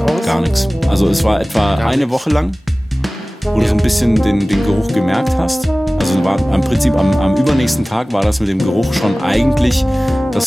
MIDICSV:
0, 0, Header, 1, 5, 480
1, 0, Start_track
1, 0, Tempo, 740741
1, 535, Time_signature, 4, 2, 24, 8
1, 6766, End_track
2, 0, Start_track
2, 0, Title_t, "Trombone"
2, 0, Program_c, 0, 57
2, 0, Note_on_c, 0, 58, 101
2, 321, Note_on_c, 0, 55, 83
2, 331, Note_off_c, 0, 58, 0
2, 468, Note_on_c, 0, 52, 76
2, 478, Note_off_c, 0, 55, 0
2, 936, Note_off_c, 0, 52, 0
2, 2234, Note_on_c, 0, 56, 83
2, 2679, Note_off_c, 0, 56, 0
2, 2711, Note_on_c, 0, 60, 83
2, 2815, Note_off_c, 0, 60, 0
2, 2946, Note_on_c, 0, 58, 85
2, 3181, Note_on_c, 0, 60, 101
2, 3191, Note_off_c, 0, 58, 0
2, 3658, Note_off_c, 0, 60, 0
2, 3665, Note_on_c, 0, 63, 92
2, 3902, Note_on_c, 0, 60, 88
2, 3912, Note_off_c, 0, 63, 0
2, 4384, Note_on_c, 0, 62, 105
2, 4394, Note_off_c, 0, 60, 0
2, 5099, Note_off_c, 0, 62, 0
2, 5828, Note_on_c, 0, 58, 82
2, 5961, Note_off_c, 0, 58, 0
2, 5969, Note_on_c, 0, 60, 90
2, 6063, Note_on_c, 0, 62, 100
2, 6073, Note_off_c, 0, 60, 0
2, 6266, Note_on_c, 0, 59, 74
2, 6276, Note_off_c, 0, 62, 0
2, 6301, Note_on_c, 0, 60, 102
2, 6311, Note_off_c, 0, 59, 0
2, 6691, Note_on_c, 0, 58, 101
2, 6701, Note_off_c, 0, 60, 0
2, 6766, Note_off_c, 0, 58, 0
2, 6766, End_track
3, 0, Start_track
3, 0, Title_t, "Grand piano"
3, 0, Program_c, 1, 0
3, 534, Note_on_c, 1, 50, 66
3, 534, Note_on_c, 1, 55, 62
3, 538, Note_on_c, 1, 60, 62
3, 539, Note_on_c, 1, 64, 73
3, 1218, Note_off_c, 1, 50, 0
3, 1218, Note_off_c, 1, 55, 0
3, 1220, Note_off_c, 1, 60, 0
3, 1221, Note_off_c, 1, 64, 0
3, 2689, Note_on_c, 1, 48, 66
3, 2692, Note_on_c, 1, 53, 61
3, 2694, Note_on_c, 1, 58, 54
3, 2695, Note_on_c, 1, 63, 70
3, 3051, Note_off_c, 1, 48, 0
3, 3053, Note_off_c, 1, 53, 0
3, 3054, Note_off_c, 1, 58, 0
3, 3055, Note_off_c, 1, 63, 0
3, 3168, Note_on_c, 1, 48, 63
3, 3170, Note_on_c, 1, 53, 56
3, 3173, Note_on_c, 1, 58, 59
3, 3175, Note_on_c, 1, 63, 73
3, 3357, Note_off_c, 1, 48, 0
3, 3358, Note_off_c, 1, 53, 0
3, 3360, Note_off_c, 1, 58, 0
3, 3360, Note_off_c, 1, 63, 0
3, 3885, Note_on_c, 1, 48, 68
3, 3887, Note_on_c, 1, 53, 60
3, 3890, Note_on_c, 1, 58, 64
3, 3894, Note_on_c, 1, 62, 75
3, 4370, Note_off_c, 1, 48, 0
3, 4371, Note_off_c, 1, 53, 0
3, 4372, Note_off_c, 1, 58, 0
3, 4374, Note_off_c, 1, 62, 0
3, 4610, Note_on_c, 1, 48, 57
3, 4612, Note_on_c, 1, 53, 52
3, 4614, Note_on_c, 1, 58, 53
3, 4617, Note_on_c, 1, 62, 62
3, 5296, Note_off_c, 1, 48, 0
3, 5297, Note_off_c, 1, 53, 0
3, 5298, Note_off_c, 1, 58, 0
3, 5300, Note_off_c, 1, 62, 0
3, 5566, Note_on_c, 1, 48, 76
3, 5569, Note_on_c, 1, 53, 75
3, 5573, Note_on_c, 1, 58, 69
3, 5577, Note_on_c, 1, 59, 72
3, 5619, Note_on_c, 1, 60, 86
3, 5628, Note_off_c, 1, 59, 0
3, 6254, Note_off_c, 1, 48, 0
3, 6256, Note_off_c, 1, 53, 0
3, 6258, Note_off_c, 1, 58, 0
3, 6281, Note_off_c, 1, 60, 0
3, 6528, Note_on_c, 1, 48, 68
3, 6530, Note_on_c, 1, 53, 61
3, 6533, Note_on_c, 1, 58, 62
3, 6535, Note_on_c, 1, 62, 75
3, 6717, Note_off_c, 1, 48, 0
3, 6718, Note_off_c, 1, 53, 0
3, 6719, Note_off_c, 1, 58, 0
3, 6720, Note_off_c, 1, 62, 0
3, 6766, End_track
4, 0, Start_track
4, 0, Title_t, "Fretless electric bass"
4, 0, Program_c, 2, 35
4, 296, Note_on_c, 2, 35, 75
4, 499, Note_off_c, 2, 35, 0
4, 537, Note_on_c, 2, 36, 92
4, 740, Note_off_c, 2, 36, 0
4, 1021, Note_on_c, 2, 38, 81
4, 1222, Note_off_c, 2, 38, 0
4, 1887, Note_on_c, 2, 36, 70
4, 1963, Note_off_c, 2, 36, 0
4, 2219, Note_on_c, 2, 28, 87
4, 2421, Note_off_c, 2, 28, 0
4, 2456, Note_on_c, 2, 29, 99
4, 2659, Note_off_c, 2, 29, 0
4, 2934, Note_on_c, 2, 31, 83
4, 3138, Note_off_c, 2, 31, 0
4, 3802, Note_on_c, 2, 29, 83
4, 3879, Note_off_c, 2, 29, 0
4, 4136, Note_on_c, 2, 37, 94
4, 4339, Note_off_c, 2, 37, 0
4, 4374, Note_on_c, 2, 38, 93
4, 4578, Note_off_c, 2, 38, 0
4, 4852, Note_on_c, 2, 39, 85
4, 5057, Note_off_c, 2, 39, 0
4, 5724, Note_on_c, 2, 38, 74
4, 5801, Note_off_c, 2, 38, 0
4, 6054, Note_on_c, 2, 30, 79
4, 6258, Note_off_c, 2, 30, 0
4, 6294, Note_on_c, 2, 31, 86
4, 6498, Note_off_c, 2, 31, 0
4, 6766, End_track
5, 0, Start_track
5, 0, Title_t, "Drums"
5, 52, Note_on_c, 9, 38, 109
5, 54, Note_on_c, 9, 42, 79
5, 116, Note_off_c, 9, 38, 0
5, 119, Note_off_c, 9, 42, 0
5, 204, Note_on_c, 9, 42, 32
5, 268, Note_off_c, 9, 42, 0
5, 296, Note_on_c, 9, 36, 84
5, 296, Note_on_c, 9, 42, 75
5, 361, Note_off_c, 9, 36, 0
5, 361, Note_off_c, 9, 42, 0
5, 454, Note_on_c, 9, 42, 41
5, 519, Note_off_c, 9, 42, 0
5, 535, Note_on_c, 9, 36, 95
5, 537, Note_on_c, 9, 42, 85
5, 599, Note_off_c, 9, 36, 0
5, 602, Note_off_c, 9, 42, 0
5, 681, Note_on_c, 9, 38, 30
5, 687, Note_on_c, 9, 42, 29
5, 746, Note_off_c, 9, 38, 0
5, 752, Note_off_c, 9, 42, 0
5, 775, Note_on_c, 9, 42, 76
5, 777, Note_on_c, 9, 36, 86
5, 840, Note_off_c, 9, 42, 0
5, 842, Note_off_c, 9, 36, 0
5, 934, Note_on_c, 9, 42, 49
5, 999, Note_off_c, 9, 42, 0
5, 1000, Note_on_c, 9, 42, 82
5, 1016, Note_on_c, 9, 38, 99
5, 1065, Note_off_c, 9, 42, 0
5, 1081, Note_off_c, 9, 38, 0
5, 1250, Note_on_c, 9, 42, 79
5, 1315, Note_off_c, 9, 42, 0
5, 1410, Note_on_c, 9, 42, 35
5, 1474, Note_off_c, 9, 42, 0
5, 1491, Note_on_c, 9, 42, 74
5, 1498, Note_on_c, 9, 36, 92
5, 1555, Note_off_c, 9, 42, 0
5, 1563, Note_off_c, 9, 36, 0
5, 1642, Note_on_c, 9, 42, 29
5, 1707, Note_off_c, 9, 42, 0
5, 1734, Note_on_c, 9, 36, 87
5, 1735, Note_on_c, 9, 42, 75
5, 1798, Note_off_c, 9, 36, 0
5, 1800, Note_off_c, 9, 42, 0
5, 1887, Note_on_c, 9, 42, 51
5, 1951, Note_off_c, 9, 42, 0
5, 1972, Note_on_c, 9, 38, 112
5, 1974, Note_on_c, 9, 42, 81
5, 2036, Note_off_c, 9, 38, 0
5, 2039, Note_off_c, 9, 42, 0
5, 2123, Note_on_c, 9, 42, 31
5, 2188, Note_off_c, 9, 42, 0
5, 2215, Note_on_c, 9, 42, 79
5, 2280, Note_off_c, 9, 42, 0
5, 2364, Note_on_c, 9, 36, 77
5, 2372, Note_on_c, 9, 42, 41
5, 2429, Note_off_c, 9, 36, 0
5, 2437, Note_off_c, 9, 42, 0
5, 2455, Note_on_c, 9, 36, 102
5, 2456, Note_on_c, 9, 42, 85
5, 2519, Note_off_c, 9, 36, 0
5, 2521, Note_off_c, 9, 42, 0
5, 2605, Note_on_c, 9, 42, 30
5, 2669, Note_off_c, 9, 42, 0
5, 2698, Note_on_c, 9, 36, 82
5, 2698, Note_on_c, 9, 42, 76
5, 2762, Note_off_c, 9, 42, 0
5, 2763, Note_off_c, 9, 36, 0
5, 2854, Note_on_c, 9, 42, 53
5, 2919, Note_off_c, 9, 42, 0
5, 2920, Note_on_c, 9, 42, 87
5, 2936, Note_on_c, 9, 38, 97
5, 2985, Note_off_c, 9, 42, 0
5, 3000, Note_off_c, 9, 38, 0
5, 3169, Note_on_c, 9, 42, 75
5, 3234, Note_off_c, 9, 42, 0
5, 3333, Note_on_c, 9, 42, 39
5, 3397, Note_off_c, 9, 42, 0
5, 3412, Note_on_c, 9, 42, 73
5, 3418, Note_on_c, 9, 36, 87
5, 3476, Note_off_c, 9, 42, 0
5, 3482, Note_off_c, 9, 36, 0
5, 3563, Note_on_c, 9, 42, 31
5, 3628, Note_off_c, 9, 42, 0
5, 3653, Note_on_c, 9, 36, 86
5, 3655, Note_on_c, 9, 42, 71
5, 3718, Note_off_c, 9, 36, 0
5, 3719, Note_off_c, 9, 42, 0
5, 3807, Note_on_c, 9, 42, 49
5, 3871, Note_off_c, 9, 42, 0
5, 3892, Note_on_c, 9, 38, 106
5, 3894, Note_on_c, 9, 42, 84
5, 3957, Note_off_c, 9, 38, 0
5, 3959, Note_off_c, 9, 42, 0
5, 4044, Note_on_c, 9, 42, 33
5, 4109, Note_off_c, 9, 42, 0
5, 4135, Note_on_c, 9, 36, 81
5, 4135, Note_on_c, 9, 42, 74
5, 4200, Note_off_c, 9, 36, 0
5, 4200, Note_off_c, 9, 42, 0
5, 4293, Note_on_c, 9, 42, 44
5, 4357, Note_off_c, 9, 42, 0
5, 4373, Note_on_c, 9, 36, 96
5, 4377, Note_on_c, 9, 42, 78
5, 4438, Note_off_c, 9, 36, 0
5, 4442, Note_off_c, 9, 42, 0
5, 4521, Note_on_c, 9, 38, 29
5, 4526, Note_on_c, 9, 42, 31
5, 4585, Note_off_c, 9, 38, 0
5, 4591, Note_off_c, 9, 42, 0
5, 4617, Note_on_c, 9, 36, 80
5, 4618, Note_on_c, 9, 42, 81
5, 4681, Note_off_c, 9, 36, 0
5, 4682, Note_off_c, 9, 42, 0
5, 4773, Note_on_c, 9, 42, 54
5, 4837, Note_off_c, 9, 42, 0
5, 4838, Note_on_c, 9, 42, 87
5, 4854, Note_on_c, 9, 38, 97
5, 4903, Note_off_c, 9, 42, 0
5, 4919, Note_off_c, 9, 38, 0
5, 5005, Note_on_c, 9, 42, 31
5, 5069, Note_off_c, 9, 42, 0
5, 5090, Note_on_c, 9, 42, 78
5, 5155, Note_off_c, 9, 42, 0
5, 5251, Note_on_c, 9, 42, 35
5, 5316, Note_off_c, 9, 42, 0
5, 5327, Note_on_c, 9, 42, 72
5, 5335, Note_on_c, 9, 36, 89
5, 5392, Note_off_c, 9, 42, 0
5, 5400, Note_off_c, 9, 36, 0
5, 5482, Note_on_c, 9, 42, 32
5, 5546, Note_off_c, 9, 42, 0
5, 5572, Note_on_c, 9, 42, 74
5, 5637, Note_off_c, 9, 42, 0
5, 5723, Note_on_c, 9, 42, 50
5, 5787, Note_off_c, 9, 42, 0
5, 5807, Note_on_c, 9, 38, 113
5, 5809, Note_on_c, 9, 42, 82
5, 5872, Note_off_c, 9, 38, 0
5, 5874, Note_off_c, 9, 42, 0
5, 5959, Note_on_c, 9, 42, 32
5, 6023, Note_off_c, 9, 42, 0
5, 6051, Note_on_c, 9, 42, 77
5, 6116, Note_off_c, 9, 42, 0
5, 6202, Note_on_c, 9, 36, 71
5, 6210, Note_on_c, 9, 42, 41
5, 6267, Note_off_c, 9, 36, 0
5, 6275, Note_off_c, 9, 42, 0
5, 6291, Note_on_c, 9, 36, 88
5, 6291, Note_on_c, 9, 42, 81
5, 6356, Note_off_c, 9, 36, 0
5, 6356, Note_off_c, 9, 42, 0
5, 6442, Note_on_c, 9, 42, 30
5, 6507, Note_off_c, 9, 42, 0
5, 6533, Note_on_c, 9, 42, 81
5, 6534, Note_on_c, 9, 36, 83
5, 6598, Note_off_c, 9, 42, 0
5, 6599, Note_off_c, 9, 36, 0
5, 6692, Note_on_c, 9, 42, 53
5, 6756, Note_off_c, 9, 42, 0
5, 6766, End_track
0, 0, End_of_file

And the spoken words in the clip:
aus? Gar nichts. Also es war etwa Gar eine nix. Woche lang wo ja. du so ein bisschen den, den Geruch gemerkt hast. Also war am Prinzip am, am übernächsten Tag war das mit dem Geruch schon eigentlich, dass